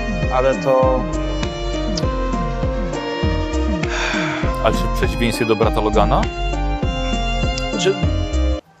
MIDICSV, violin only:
0, 0, Header, 1, 2, 480
1, 0, Start_track
1, 0, Tempo, 600000
1, 1626, Time_signature, 4, 2, 24, 8
1, 6876, End_track
2, 0, Start_track
2, 0, Title_t, "Violin"
2, 0, Program_c, 0, 40
2, 0, Note_on_c, 0, 75, 109
2, 665, Note_on_c, 0, 72, 92
2, 677, Note_off_c, 0, 75, 0
2, 908, Note_on_c, 0, 74, 108
2, 920, Note_off_c, 0, 72, 0
2, 1614, Note_off_c, 0, 74, 0
2, 1619, Note_on_c, 0, 72, 94
2, 2070, Note_off_c, 0, 72, 0
2, 2343, Note_on_c, 0, 70, 115
2, 3032, Note_off_c, 0, 70, 0
2, 3552, Note_on_c, 0, 72, 106
2, 4024, Note_on_c, 0, 80, 107
2, 4036, Note_off_c, 0, 72, 0
2, 4503, Note_on_c, 0, 79, 102
2, 4515, Note_off_c, 0, 80, 0
2, 4984, Note_on_c, 0, 77, 104
2, 4996, Note_off_c, 0, 79, 0
2, 5223, Note_on_c, 0, 79, 103
2, 5235, Note_off_c, 0, 77, 0
2, 5464, Note_off_c, 0, 79, 0
2, 5468, Note_on_c, 0, 77, 120
2, 6434, Note_on_c, 0, 74, 102
2, 6446, Note_off_c, 0, 77, 0
2, 6876, Note_off_c, 0, 74, 0
2, 6876, End_track
0, 0, End_of_file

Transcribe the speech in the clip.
ale to Ale czy w przeciwieństwie do brata Logana? znaczy,